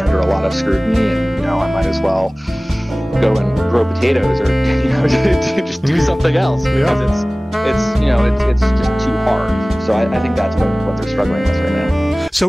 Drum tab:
HH |xxxxxxxx|xxxxxxxx|xxxxxxxx|xxxxxxxx|
SD |--r-r---|r---r--r|--r-r---|r---r--r|
BD |o--oo--o|o--oo--o|o--oo--o|o--oo--o|

HH |xxxxxxxx|xxxxxxxx|xxxxxxxx|
SD |--r-r---|r---r--r|--r-r---|
BD |o--oo--o|o--oo--o|o--oo--o|